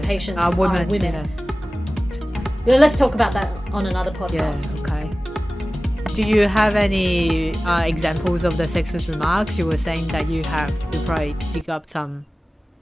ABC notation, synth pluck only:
X:1
M:4/4
L:1/16
Q:"Swing 16ths" 1/4=124
K:Bbm
V:1 name="Synth pluck"
B, F, B z B, F A, z2 F, z F z F A, z | B, B E A, A, z D B, B z B z3 A, B | B, F, B z B, F A, z2 F, z F z F A, z | B, B E A, A, z D B, B z B z3 A, B |
B, F, B z B, F A, z2 F, z F z F A, z | B, B E A, A, z D B, B z B z3 A, B |]